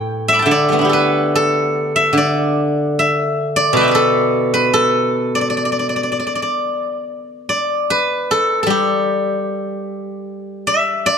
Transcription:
guzheng
Already playing: A2 G4 A4 B4 G5
0.28 E5
0.33 B5 D6
0.39 G5 A5
0.46 D3 E5
0.51 D5
0.69 G3 A3
0.73 B3
0.79 D4 E4
0.85 G4
0.89 A4 B4
1.35 A4
1.96 E5
2.13 D3
2.18 D5
2.99 E5
3.56 D5
3.73 B2 B4
3.77 G5 A5 B5
3.83 E5
3.88 B4 D5
3.95 A4
4.54 B4
4.74 A4
5.35 D5
5.41 D5
5.50 D5
5.57 D5
5.65 D5
5.72 D5
5.79 D5
5.89 D5
5.96 D5
6.03 D5
6.12 D5
6.20 D5
6.27 D5
6.35 D5
6.42 D5
7.49 D5
7.90 B4
8.31 A4
8.63 G3 A4
8.70 G4
10.67 E5
11.06 D5

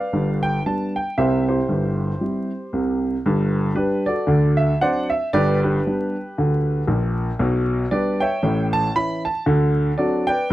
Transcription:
grand piano
Already playing: B4 D5 F5
0.13 G1 G2
0.43 G5
0.66 G3 B3 D4 A5
0.96 G5
1.17 C2 C3 G4 C5 E5
1.49 E4 G4 C5
1.69 G1 G2
2.21 G3 C4 E4
2.73 C2 C3
3.26 G1 G2
3.75 G3 D4 G4 B4
4.06 F#4 A4 D5
4.27 D2 D3
4.57 E5
4.81 F#3 C4 D4 C5 D5 F#5
5.10 E5
5.33 G1 G2 G4 B4 D5
5.63 D4 G4 B4
5.87 G3 B3 D4
6.38 D2 D3
6.87 A#1 A#2
7.39 B1 B2
7.91 G3 B3 D4 G4 B4 D5
8.20 C#5 E5 G5
8.43 A1 A2
8.73 A5
8.96 E3 C#4 E4 B5
9.25 A5
9.46 D2 D3
9.98 F#3 C4 D4 F#4 A4 D5
10.27 B4 D5 G5

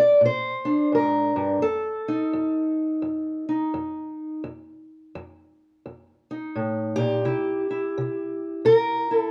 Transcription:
steel-string acoustic guitar
Already playing: A#2
0.00 D5
0.21 A#2
0.26 C5
0.65 D4
0.92 G#2 A#4
1.36 G2
1.62 F2 A4
2.08 D#4
2.33 F2
3.02 F2
3.49 D#4
3.74 F2
4.44 F2
5.15 F2
5.86 F2
6.31 D#4
6.55 A2
6.96 A#2 G4
7.25 C3 E4
7.70 E4
7.98 C3
8.65 C3 A#4
9.11 E4 A4

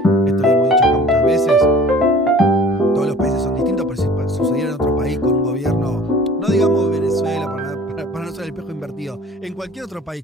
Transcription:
grand piano
0.05 G2
0.44 B3 E4 G4 E5
0.71 F#5
0.82 D2 G5
1.08 E5
1.22 B3 E4 G4
1.49 D5
1.61 D2
1.89 C5
2.00 C4 D4 F4 E5
2.27 F5
2.39 G2 G5
2.79 G#3 B3 F4 G4
3.19 C2
3.58 B3 C4 E4
3.98 G1
4.39 B3 C4 E4
4.79 D2
5.22 C4 D4 F#4
5.65 A1
6.08 C4 D4 F#4
6.48 G2
6.52 G3 B3
6.60 E4
7.02 G4
7.09 B4
7.17 E5
7.26 G5
7.36 B5
7.47 E6
7.58 G6

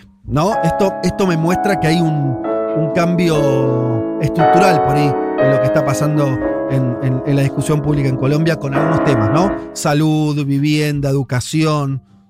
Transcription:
grand piano
0.52 C#2 C#5 E5 G#5
0.80 G#2
1.04 G#3
1.28 C#4
1.51 E4 F#5
1.77 G#3
1.99 G#2
2.22 E3
2.44 A2 A4 C#5 E5
2.68 E3
2.91 C#4
3.14 A3
3.35 E3 E4 A4 C#5
3.61 C#4
3.87 E3
4.14 A3
4.39 F#2 A4 D#5 F#5
4.64 F#3
4.89 A3
5.16 D#4
5.38 G#2 G#4 C5 D#5
5.65 D#3
5.91 C4
6.16 D#4
6.42 C#2 E4 G#4 C#5
6.72 G#2
6.99 G#3
7.27 C#4
7.57 G#3
7.88 E3
8.18 G#2
8.47 E3
8.74 C#2 G#2 E3 G#3 C#4 E4

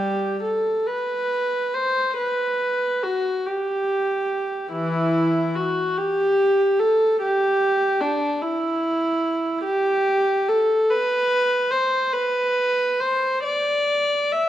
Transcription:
viola
Already playing: G3 G4
0.43 A4
0.88 B4
1.74 C5
2.18 B4
3.03 F#4
3.46 G4
4.72 E3 E4
5.55 F#4
5.98 G4
6.80 A4
7.22 G4
8.01 D4
8.42 E4
9.64 G4
10.48 A4
10.90 B4
11.71 C5
12.13 B4
13.00 C5
13.44 D5
14.32 E5

